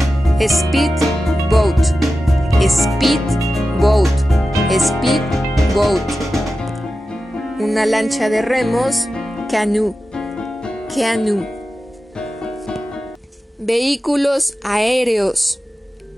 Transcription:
Already playing: fingered electric bass C#2, nylon-string guitar G#3 C#4 F4, tonewheel organ C#4 G#4 F5 A#5
0.00 snare, shaker
0.25 fingered electric bass A#1, nylon-string guitar G#3 C#4 F4, kick, shaker
0.50 fingered electric bass D#2, nylon-string guitar D#3 F#3 A#3 D#4 F4, tonewheel organ F#3 D#4, clean electric guitar D#5, shaker
0.76 nylon-string guitar D#3 F#3 A#3 D#4 F4, clean electric guitar A#4, shaker
1.00 nylon-string guitar D#3 F#3 A#3 D#4 F4, clean electric guitar A#4, snare, shaker
1.26 fingered electric bass D#2, nylon-string guitar A#3 D#4 F4, shaker
1.39 clean electric guitar C#5, shaker
1.51 nylon-string guitar F#3 A#3 D#4 F4, kick, shaker
1.77 fingered electric bass D#2, nylon-string guitar A#3 D#4 F4, kick, shaker
1.90 shaker
2.02 snare, shaker
2.27 fingered electric bass F1, nylon-string guitar A#3 D#4 F4, kick, shaker
2.52 fingered electric bass A#1, nylon-string guitar A#2 F3 G#3 C#4 F4, tonewheel organ C#4 G#4 A#5, clean electric guitar C#5, kick, shaker
2.77 nylon-string guitar A#2 F3 G#3 C#4 F4, clean electric guitar A#4, shaker
2.90 shaker
3.02 nylon-string guitar A#2 F3 G#3 C#4 F4, clean electric guitar A#4, snare, shaker
3.27 fingered electric bass A#1, nylon-string guitar G#3 C#4 F4, shaker
3.41 clean electric guitar C#5, snare, shaker
3.53 nylon-string guitar F3 G#3 C#4 F4, shaker
3.79 fingered electric bass C#2, nylon-string guitar G#3 C#4 F4, shaker
3.92 shaker
4.05 snare, shaker
4.29 fingered electric bass F1, nylon-string guitar D#3 G#3 C4 F4, tonewheel organ D#4 C6, kick, shaker
4.55 fingered electric bass F1, nylon-string guitar F2 C3 D#3 G#3 C4 F4, clean electric guitar C5, snare
4.80 nylon-string guitar F2 C3 D#3 G#3 C4 F4, clean electric guitar A#4, snare
5.05 nylon-string guitar F2 C3 D#3 G#3 C4 F4, clean electric guitar A#4, snare
5.30 fingered electric bass F1, nylon-string guitar D#3 G#3 C4 F4, snare
5.45 clean electric guitar C5
5.57 nylon-string guitar D#3 G#3 C4 F4, kick, snare
5.69 snare
5.82 fingered electric bass F1, nylon-string guitar D#3 G#3 C4 F4, snare
5.95 snare
6.08 snare
6.20 snare
6.33 fingered electric bass F1, nylon-string guitar D#3 G#3 C4 F4, snare
6.46 snare
6.58 nylon-string guitar A#2 F3 A#3 C#4 F4
6.84 cello G#3, nylon-string guitar A#3 C#4 F4
7.08 nylon-string guitar F3 A#3 C#4 F4
7.12 cello A#3
7.34 nylon-string guitar A#3 C#4 F4, cello C4
7.60 cello C#4
8.09 nylon-string guitar F3 A#3 C#4 F4
8.34 cello A#3, nylon-string guitar A#3 C#4 F4
8.59 nylon-string guitar A#2 F3 A#3 C#4 F4
8.85 nylon-string guitar A#3 C#4 F4
9.13 nylon-string guitar F3 A#3 C#4 F4
9.37 nylon-string guitar A#3 C#4 F4
10.12 nylon-string guitar F3 A#3 C#4 F4
10.37 nylon-string guitar A#3 C#4 F4
10.62 nylon-string guitar D#3 A#3 D#4 F#4
10.88 nylon-string guitar A#3 D#4 F#4
11.12 nylon-string guitar D#3 A#3 D#4 F#4
11.38 nylon-string guitar A#3 D#4 F#4
12.15 nylon-string guitar D#3 A#3 D#4 F#4
12.41 nylon-string guitar A#3 D#4 F#4
12.67 nylon-string guitar D#3 A#3 D#4 F#4
12.91 nylon-string guitar A#3 D#4 F#4

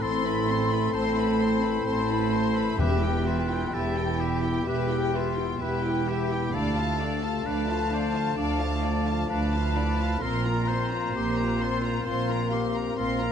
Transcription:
Already playing: timpani A2, french horn section C4 A4
0.01 double bass section A1, cello section A2, viola section C4, clarinet E4, oboe A4, violin section C5 C6, flute C6
0.25 viola section E4, violin section B4 B5
0.49 viola section C4, violin section C5 C6
0.72 viola section E4, violin section B4 B5
0.93 double bass section A1, cello section A2, viola section C4, clarinet E4, oboe C5, violin section C5 C6, flute A5
1.17 viola section E4, violin section B4 B5
1.40 viola section C4, violin section C5 C6
1.63 viola section E4, violin section B4 B5
1.85 double bass section A1, cello section A2, viola section C4, violin section C5 C6, flute A5
2.08 viola section E4, violin section B4 B5
2.32 viola section C4, violin section C5 C6
2.55 viola section E4, violin section B4 B5
2.78 double bass section E1, cello section E2, timpani E2, french horn section B3 G4, viola section G4, clarinet G4, oboe B4, violin section B4 E5, flute G5
3.00 viola section E4, violin section G5
3.05 violin section G4
3.25 clarinet F4, viola section G4, violin section B4 E5
3.49 viola section E4, violin section G4 G5
3.73 double bass section E1, cello section E2, clarinet E4, viola section G4, oboe A4, violin section B4 E5
3.96 viola section E4, violin section G4 G5
4.19 viola section G4, oboe G4, violin section B4 E5
4.43 viola section E4, violin section G4 G5
4.66 double bass section E1, cello section E2, viola section G4, clarinet G4, oboe B4, violin section B4 E5, flute G5
4.89 viola section E4, violin section G4 G5
5.13 clarinet F4, viola section G4, violin section B4 E5
5.36 viola section E4, violin section G4 G5
5.59 double bass section E1, cello section E2, clarinet E4, viola section G4, oboe B4, violin section B4 E5, flute G5
5.83 viola section E4, violin section G4 G5
6.06 viola section G4, oboe G4, violin section B4 E5
6.30 viola section E4, violin section G4 G5
6.53 cello section D2, double bass section D2, french horn section A3, viola section D4, oboe A4, violin section D5 F5, flute A5
6.76 viola section F4, violin section F5 A5
7.00 viola section D4, violin section D5 F5
7.23 viola section F4, violin section F5 A5
7.45 cello section D2, double bass section D2, french horn section F3, viola section D4, clarinet D4, oboe B4, violin section D5 F5
7.68 viola section F4, violin section F5 A5
7.91 viola section D4, oboe C5, violin section D5 F5
8.14 viola section F4, violin section F5 A5
8.37 cello section D2, double bass section D2, viola section D4, violin section D5 F5, oboe D5
8.59 viola section F4, violin section F5 A5
8.83 viola section D4, violin section D5 F5
9.06 viola section F4, violin section F5 A5
9.29 double bass section D2, cello section D2, clarinet D4, viola section D4, oboe B4, violin section D5 F5, flute A5
9.52 viola section F4, violin section F5 A5
9.76 viola section D4, clarinet E4, violin section D5 F5
9.98 viola section F4, violin section F5 A5
10.21 double bass section A#1, cello section A#2, french horn section C4 A#4, viola section C4, clarinet F4, oboe A#4, violin section C5 C6, flute A#5
10.45 viola section F4, violin section A#4 A#5
10.67 viola section C4, oboe C5, violin section C5 C6
10.91 viola section F4, violin section A#4 A#5
11.14 double bass section A#1, cello section A#2, viola section C4, clarinet G4, violin section C5 C6
11.37 viola section F4, violin section A#4 A#5
11.59 viola section C4, clarinet F4, violin section C5 C6
11.82 viola section F4, violin section A#4 A#5
12.05 double bass section A#1, cello section A#2, viola section C4, clarinet F4, violin section C5 C6, flute F5
12.29 viola section F4, violin section A#4 A#5
12.51 viola section C4, clarinet G4, violin section C5 C6
12.75 viola section F4, violin section A#4 A#5
12.97 double bass section A#1, cello section A#2, viola section C4, clarinet F4, oboe A#4, violin section C5 C6, flute F5
13.21 viola section F4, violin section A#4 A#5

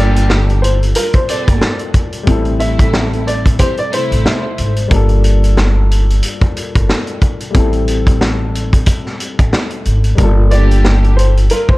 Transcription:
Already playing: upright bass G1, string section D3 A#3 G4, grand piano G3 A#3 D4 F4 A4, upright piano D5
0.16 closed hi-hat
0.30 snare
0.50 closed hi-hat
0.62 upright piano C5, closed hi-hat
0.83 closed hi-hat
0.95 string section G3 F4 A#4, upright piano A#4, closed hi-hat
1.13 upright piano C5, kick, closed hi-hat
1.29 string section C4 A4 C5, upright piano D5, closed hi-hat
1.48 upright bass G1, kick, closed hi-hat
1.61 snare
1.79 closed hi-hat
1.94 kick, closed hi-hat
2.13 closed hi-hat
2.23 grand piano G3 A3 C4, kick
2.27 upright bass A1, grand piano E4 A4, closed hi-hat
2.45 closed hi-hat
2.60 string section C3 A3 E4, upright piano E5, closed hi-hat
2.79 kick, closed hi-hat
2.93 snare
3.13 closed hi-hat
3.27 upright piano D5, closed hi-hat
3.46 kick, closed hi-hat
3.59 string section E3 C4 G4, upright piano C5, kick, closed hi-hat
3.77 upright piano D5, closed hi-hat
3.92 string section C3 A3 E4, upright piano C5, closed hi-hat
4.12 upright bass A1, closed hi-hat
4.25 snare
4.58 upright bass G#1, closed hi-hat
4.76 closed hi-hat
4.88 upright bass G1, grand piano G3 A#3 D4, kick, closed hi-hat
4.94 grand piano F4 A4
5.09 closed hi-hat
5.24 closed hi-hat
5.44 closed hi-hat
5.57 snare
5.91 closed hi-hat
6.10 closed hi-hat
6.23 closed hi-hat
6.41 kick, closed hi-hat
6.57 closed hi-hat
6.75 upright bass G1, kick, closed hi-hat
6.89 snare
7.07 closed hi-hat
7.22 kick, closed hi-hat
7.40 closed hi-hat
7.51 grand piano G3 A3 C4
7.55 upright bass A1, grand piano E4 A4, kick, closed hi-hat
7.73 closed hi-hat
7.88 closed hi-hat
8.07 kick, closed hi-hat
8.21 snare
8.55 closed hi-hat
8.73 kick, closed hi-hat
8.86 kick, closed hi-hat
9.06 snare
9.20 closed hi-hat
9.39 upright bass A1, kick, closed hi-hat
9.53 snare
9.70 closed hi-hat
9.85 upright bass G#1, closed hi-hat
10.04 closed hi-hat
10.15 upright bass G1, grand piano G3 A#3 D4, kick, closed hi-hat
10.21 grand piano F4 A4
10.51 string section D3 A#3 G4, upright piano D5, closed hi-hat
10.71 closed hi-hat
10.84 snare
11.04 closed hi-hat
11.17 upright piano C5, closed hi-hat
11.37 closed hi-hat
11.50 string section G3 F4 A#4, upright piano A#4, closed hi-hat
11.69 upright piano C5, kick

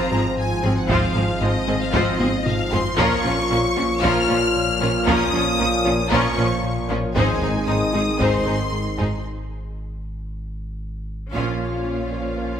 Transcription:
Already playing: sub bass G#1, trombone section G#2 F3, analog synth pad F3 C4 F4 C5, french horn section C4 F4, violin section A#5
0.12 double bass section G#1, analog synth bass G#2, cello section G#2, viola section F3 C4, violin section C4 G#4, synth pluck F4
0.37 analog synth bass G#2, violin section G#5
0.63 double bass section G#1, analog synth bass G#2, cello section G#2, viola section F3 C4, violin section C4 G#4, synth pluck F4
0.78 violin section F#5
0.89 double bass section G#1, analog synth bass G#2, cello section G#2, synth pluck F3, viola section F3 C4, violin section F4 C5 F5, taiko
1.15 double bass section G#1, analog synth bass G#2, cello section G#2, viola section F3 C4, synth pluck G#3, violin section C4 G#4
1.41 double bass section G#1, analog synth bass G#2, cello section G#2, viola section F3 C4, violin section G#3 F4 D#5, synth pluck F4
1.67 double bass section G#1, cello section G#2, viola section F3 C4, analog synth bass G#3, violin section C4 G#4, synth pluck C4
1.82 violin section F5
1.93 double bass section G#1, analog synth bass G#2, cello section G#2, viola section F3 C4, synth pluck F3, violin section F4 C5 D#5, taiko
2.19 double bass section G#1, analog synth bass G#2, cello section G#2, viola section F3 C4, violin section C4 G#4, synth pluck F4, taiko high
2.46 analog synth bass G#2, violin section F5, taiko low-mid
2.72 double bass section G#1, analog synth bass G#2, cello section G#2, viola section F3 C4, violin section C4 G#4 C6, synth pluck F4, taiko low
2.97 sub bass A#1, double bass section A#1, trombone section A#2 F3, analog synth bass A#2, cello section A#2, analog synth pad F3 A#3 F4 C#5, viola section F3 C#4, synth pluck A#3, french horn section A#3 F4, violin section F4 A#4 C#6, taiko
3.24 double bass section A#1, analog synth bass A#2, cello section A#2, viola section F3 C#4, synth pluck C#4, violin section C#4 F4
3.50 double bass section A#1, cello section A#2, analog synth bass A#2, viola section F3 C#4, violin section A#3 C#4, synth pluck A#4
3.76 double bass section A#1, cello section A#2, viola section F3 C#4, analog synth bass A#3, violin section C#4 F4, synth pluck F4
4.02 double bass section A#1, cello section A#2, analog synth bass A#2, viola section F3 C#4, synth pluck A#3, violin section F4 A#4 F6, taiko
4.28 double bass section A#1, cello section A#2, analog synth bass A#2, viola section F3 C#4, violin section C#4 F4, synth pluck A#4
4.56 analog synth bass A#2
4.80 double bass section A#1, cello section A#2, analog synth bass A#2, viola section F3 C#4, violin section C#4 F4, synth pluck A#4
5.07 double bass section A#1, analog synth bass A#2, cello section A#2, viola section F3 C#4, synth pluck A#3, violin section F4 A#4 D#6, taiko
5.33 double bass section A#1, analog synth bass A#2, cello section A#2, viola section F3 C#4, synth pluck C#4, violin section C#4 F4
5.59 double bass section A#1, analog synth bass A#2, cello section A#2, viola section F3 C#4, violin section A#3 C#4, synth pluck A#4
5.84 double bass section A#1, cello section A#2, viola section F3 C#4, analog synth bass A#3, violin section C#4 F4, synth pluck F4
6.10 double bass section A#1, analog synth bass A#2, cello section A#2, viola section F3 C#4, synth pluck A#3, violin section F4 A#4 C#6, taiko
6.37 double bass section A#1, analog synth bass A#2, cello section A#2, viola section F3 C#4, violin section C#4 F4, synth pluck A#4
6.63 analog synth bass A#2
6.89 double bass section A#1, analog synth bass A#2, cello section A#2, viola section F3 C#4, violin section C#4 F4, synth pluck A#4
7.15 double bass section G#1, sub bass G#1, cello section G#2, analog synth bass G#2, analog synth pad D#3 G#3 G#4 D#5, trombone section D#3 G#3, synth pluck G#3, french horn section C4 D#4, viola section C4 D#4, violin section G#4 C5 G#5, taiko
7.42 double bass section G#1, analog synth bass G#2, cello section G#2, synth pluck C4, viola section C4 D#4, violin section D#4 G#4, taiko low
7.67 double bass section G#1, analog synth bass G#2, cello section G#2, viola section C4 D#4, violin section C4 D#4 D#6, synth pluck G#4
7.93 double bass section G#1, cello section G#2, analog synth bass G#3, viola section C4 D#4, synth pluck D#4, violin section D#4 G#4
8.19 double bass section G#1, analog synth bass G#2, cello section G#2, synth pluck G#3, viola section C4 D#4, violin section G#4 C5 C6, taiko
8.45 double bass section G#1, analog synth bass G#2, cello section G#2, viola section C4 D#4, violin section D#4 G#4, synth pluck G#4
8.72 analog synth bass G#2
8.98 double bass section G#1, analog synth bass G#2, cello section G#2, viola section C4 D#4, violin section D#4 G#4, synth pluck G#4, taiko low
11.33 double bass section A#1, sub bass A#1, cello section A#2, analog synth pad F3 A#3 F4 C#5, french horn section F3 C#4, synth pluck A#3, viola section C#4 F4, violin section F4 F5, taiko
11.60 synth pluck C#4
11.86 synth pluck C#4
12.12 synth pluck A#3
12.38 synth pluck A#4

